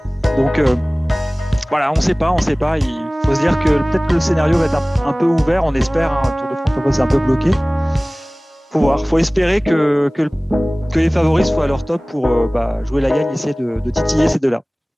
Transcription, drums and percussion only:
0.24 kick medium
0.24 closed hi-hat medium
0.66 kick loud
0.66 cross-stick loud
1.10 kick medium
1.10 open hi-hat medium
1.53 kick loud
1.53 hi-hat pedal medium
1.96 kick medium
1.96 closed hi-hat medium
2.38 kick loud
2.38 cross-stick loud
2.81 kick medium
2.81 cross-stick medium
2.81 closed hi-hat medium
3.24 kick loud
3.67 kick medium
3.67 closed hi-hat medium
4.09 kick loud
4.09 cross-stick loud
4.53 kick medium
4.53 open hi-hat medium
4.95 kick medium
4.95 hi-hat pedal medium
5.38 kick medium
5.38 closed hi-hat medium
5.81 kick loud
5.81 cross-stick loud
6.24 kick medium
6.24 closed hi-hat medium
6.67 kick loud
7.10 kick medium
7.10 closed hi-hat medium
7.52 kick loud
7.52 cross-stick medium
7.95 kick medium
7.95 open hi-hat medium

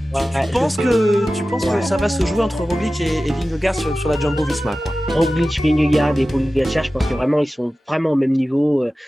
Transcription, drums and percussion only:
0.19 kick soft
0.19 snare medium
0.19 hi-hat pedal medium
0.19 ride medium
0.42 snare soft
0.42 ride soft
0.56 kick soft
0.56 ride medium
0.91 kick soft
0.91 snare medium
0.91 hi-hat pedal medium
0.91 ride medium
1.13 ride soft
1.27 kick soft
1.27 ride medium
1.62 kick soft
1.62 snare medium
1.62 hi-hat pedal medium
1.62 ride medium
1.85 ride soft
1.99 kick soft
1.99 ride medium
2.21 kick medium
2.21 ride medium
2.34 hi-hat pedal medium
2.57 ride soft
2.70 kick soft
2.70 ride medium
3.06 kick soft
3.06 snare medium
3.06 hi-hat pedal medium
3.06 ride medium
3.28 ride soft
3.41 kick soft
3.41 ride medium
3.77 kick soft
3.77 snare medium
3.77 hi-hat pedal medium
3.77 ride medium
4.13 kick soft
4.13 ride medium
4.36 snare soft
4.50 snare medium
4.50 hi-hat pedal medium
4.50 ride medium
4.72 ride soft
4.86 kick soft
4.86 ride medium
5.08 snare medium
5.21 snare medium
5.21 hi-hat pedal medium
5.21 ride medium
5.43 ride soft
5.58 kick soft
5.58 ride medium
5.93 snare medium
5.93 hi-hat pedal medium
5.93 ride medium
6.16 snare soft
6.16 ride soft
6.29 kick soft
6.29 ride medium
6.64 snare medium
6.64 hi-hat pedal medium
6.64 ride medium
7.01 kick medium
7.01 snare medium
7.01 crash medium

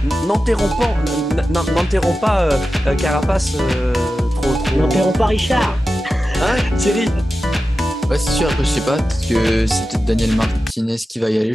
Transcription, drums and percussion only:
0.11 open hi-hat loud
0.11 ride medium
0.23 closed hi-hat medium
0.35 kick loud
0.35 closed hi-hat medium
0.35 ride medium
0.47 closed hi-hat soft
0.59 open hi-hat loud
0.59 ride medium
0.71 closed hi-hat medium
0.82 kick loud
0.82 clap loud
0.82 closed hi-hat medium
0.82 ride medium
1.07 open hi-hat loud
1.07 ride medium
1.19 closed hi-hat medium
1.31 kick loud
1.31 closed hi-hat medium
1.31 ride medium
1.43 closed hi-hat soft
1.55 open hi-hat loud
1.55 ride medium
1.67 closed hi-hat medium
1.78 kick loud
1.78 clap loud
1.78 closed hi-hat medium
1.78 ride medium
2.03 finger snap medium
2.03 open hi-hat loud
2.03 ride medium
2.15 closed hi-hat medium
2.27 kick loud
2.27 closed hi-hat medium
2.27 ride medium
2.39 closed hi-hat soft
2.51 open hi-hat loud
2.51 ride medium
2.63 clap soft
2.63 closed hi-hat medium
2.74 kick loud
2.74 clap loud
2.74 closed hi-hat medium
2.74 ride medium
2.99 open hi-hat loud
2.99 ride medium
3.11 closed hi-hat medium
3.23 kick loud
3.23 closed hi-hat medium
3.23 ride medium
3.35 closed hi-hat soft
3.47 open hi-hat loud
3.47 ride medium
3.59 closed hi-hat medium
3.70 kick loud
3.70 clap loud
3.70 closed hi-hat medium
3.70 ride medium
3.95 finger snap medium
3.95 open hi-hat loud
3.95 ride medium
4.07 closed hi-hat medium
4.19 kick loud
4.19 closed hi-hat medium
4.19 ride medium
4.31 closed hi-hat soft
4.43 open hi-hat loud
4.43 ride medium
4.55 closed hi-hat medium
4.66 kick loud
4.66 clap loud
4.66 closed hi-hat medium
4.66 ride medium
4.91 open hi-hat loud
4.91 ride medium
5.03 closed hi-hat medium
5.15 kick loud
5.15 closed hi-hat medium
5.15 ride medium
5.27 closed hi-hat soft
5.39 open hi-hat loud
5.39 ride medium
5.51 closed hi-hat medium
5.62 kick loud
5.62 clap loud
5.62 closed hi-hat medium
5.62 ride medium
5.87 open hi-hat loud
5.87 ride medium
5.99 closed hi-hat medium
6.11 kick loud
6.11 closed hi-hat medium
6.11 ride medium
6.23 closed hi-hat soft
6.35 open hi-hat loud
6.35 ride medium
6.47 clap soft
6.47 closed hi-hat medium
6.58 kick loud
6.58 clap loud
6.58 closed hi-hat medium
6.58 ride medium
6.83 open hi-hat loud
6.83 ride medium
6.95 closed hi-hat medium
7.07 kick loud
7.07 closed hi-hat medium
7.07 ride medium
7.19 closed hi-hat soft
7.31 open hi-hat loud
7.31 ride medium
7.43 closed hi-hat medium
7.54 kick loud
7.54 clap loud
7.54 closed hi-hat medium
7.54 ride medium
7.79 finger snap medium
7.79 open hi-hat loud
7.79 ride medium
7.91 closed hi-hat medium
8.03 kick loud
8.03 closed hi-hat medium
8.03 ride medium
8.15 closed hi-hat soft
8.27 open hi-hat loud
8.27 ride medium
8.39 closed hi-hat medium
8.50 kick loud
8.50 clap loud
8.50 closed hi-hat medium
8.50 ride medium
8.75 open hi-hat loud
8.75 ride medium
8.87 closed hi-hat medium
8.99 kick loud
8.99 closed hi-hat medium
8.99 ride medium
9.11 finger snap medium
9.11 closed hi-hat soft
9.23 open hi-hat loud
9.23 ride medium
9.35 closed hi-hat medium
9.46 kick loud
9.46 clap loud
9.46 closed hi-hat medium
9.46 ride medium
9.59 closed hi-hat soft
9.71 open hi-hat loud
9.71 ride medium
9.83 closed hi-hat medium
9.95 kick loud
9.95 closed hi-hat medium
9.95 ride medium
10.07 closed hi-hat soft
10.19 open hi-hat loud
10.19 ride medium
10.31 clap soft
10.31 closed hi-hat medium
10.42 kick loud
10.42 clap loud
10.42 closed hi-hat medium
10.42 ride medium
10.55 closed hi-hat soft
10.67 finger snap medium
10.67 open hi-hat loud
10.67 ride medium

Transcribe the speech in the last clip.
n'enterrons pas, pas euh, euh, Carapace trop, trop. N'enterrons pas Richard. Hein, Thierry? Ouais, c'est sûr. Après, je sais pas. Peut-être que c'est peut-être Daniel Martinez qui va y aller.